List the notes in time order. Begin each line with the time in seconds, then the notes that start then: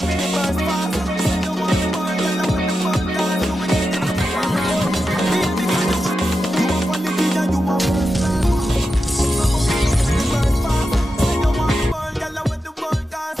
Already playing: F#3 A#3 C#4 F5 C#6
0.06 F4 F#4 D#5
0.19 open hi-hat, mid tom
0.32 A#1
0.43 F2 F#3 A3 C4 D#4 A4 F#5 D#6, kick, closed hi-hat, mid tom
0.56 F#4 A4 D#5
0.68 F2, open hi-hat, mid tom
0.81 muted clean electric guitar stroke, closed hi-hat
0.93 kick, closed hi-hat, mid tom
1.06 F#4 A4 D#5
1.18 A2 F#3 A3 C4 D#4, open hi-hat, mid tom
1.33 closed hi-hat
1.43 muted fingered electric bass stroke, kick, closed hi-hat, mid tom
1.56 F2
1.68 F#3 A3 C4 D#4 F#4 A4 D#5, open hi-hat, mid tom
1.82 F2, closed hi-hat
1.93 F2, kick, closed hi-hat, mid tom
2.06 A2 F#4 A4 D#5, closed hi-hat
2.19 muted fingered electric bass stroke, open hi-hat, mid tom
2.32 F1, closed hi-hat
2.42 F2 F#3 A3 C4 D#4, kick, closed hi-hat, mid tom
2.56 F#4 A4 D#5
2.68 F2, open hi-hat, mid tom
2.81 muted clean electric guitar stroke, closed hi-hat
2.93 kick, closed hi-hat, mid tom
3.06 F#4 A4 D#5
3.18 A2 F#3 A3 C4 D#4, open hi-hat, mid tom
3.32 closed hi-hat
3.43 kick, closed hi-hat, mid tom
3.57 F2
3.67 F#3 A3 C4 D#4 F#4 A4 D#5, open hi-hat, mid tom
3.82 F2, closed hi-hat
3.93 F2, kick, closed hi-hat, mid tom
4.06 A2 F#4 A4 D#5, closed hi-hat
4.18 F#4 G#4 C5 C6, open hi-hat, mid tom
4.31 G#2, closed hi-hat
4.42 G#1 F#3 A#3 C4 D#4, kick, closed hi-hat, mid tom
4.56 F#4 G#4 C5, mid tom
4.68 G#1, open hi-hat, mid tom
4.81 muted clean electric guitar stroke, closed hi-hat, mid tom
4.94 kick, closed hi-hat, mid tom
5.06 F#4 G#4 C5, mid tom
5.18 C2 F#3 A#3 C4 D#4, open hi-hat, mid tom
5.32 closed hi-hat, mid tom
5.43 kick, closed hi-hat, mid tom
5.57 G#1, mid tom
5.67 F#3 A#3 C4 D#4 F#4 G#4 C5, open hi-hat, mid tom
5.81 G#1, closed hi-hat, mid tom
5.93 G#1, kick, closed hi-hat, mid tom
6.06 C2 F#4 G#4 C5, closed hi-hat, mid tom
6.18 muted fingered electric bass stroke, open hi-hat, mid tom
6.31 G#2, closed hi-hat, mid tom
6.43 G#1 F#3 A#3 C4 D#4, kick, closed hi-hat, mid tom
6.56 F#4 G#4 C5, closed hi-hat, mid tom
6.69 G#1, open hi-hat, mid tom
6.81 muted clean electric guitar stroke, closed hi-hat, mid tom
6.94 kick, closed hi-hat, mid tom
7.06 F#4 G#4 C5, open hi-hat, mid tom
7.18 C2 F#3 A#3 C4 D#4, open hi-hat, mid tom
7.31 closed hi-hat, mid tom
7.68 F#3 A#3 C4 D#4
8.42 A#1 G#3 A#3 C#4 F4 G#4 C#6, kick, closed hi-hat
8.68 A#1, muted clean electric guitar stroke, open hi-hat
8.81 muted clean electric guitar stroke, closed hi-hat
8.93 muted clean electric guitar stroke, kick, snare, closed hi-hat
9.18 C#2 G#3 C#4 F4, open hi-hat
9.32 closed hi-hat
9.44 muted fingered electric bass stroke, kick, closed hi-hat
9.57 A#1
9.67 G#3 C#4 F4 G#4 A#4 D#5, snare, open hi-hat
9.81 A#1, closed hi-hat
9.93 A#1, kick, snare, closed hi-hat
10.06 C#2 F4 G#4 A#4 C#5, closed hi-hat
10.19 muted fingered electric bass stroke, open hi-hat
10.31 A#2, muted clean electric guitar stroke, closed hi-hat
10.43 A#1 G#3 C#4 F4 A#4, kick, closed hi-hat
10.67 A#1, muted clean electric guitar stroke, open hi-hat
10.81 muted clean electric guitar stroke, closed hi-hat
10.92 muted clean electric guitar stroke, kick, snare, closed hi-hat
11.18 C#2 G#3 C#4 F4, open hi-hat
11.32 closed hi-hat
11.44 kick, closed hi-hat
11.57 A#1
11.67 G#3 C#4 F4 G#4 A#4 C#5, open hi-hat
11.82 A#1, closed hi-hat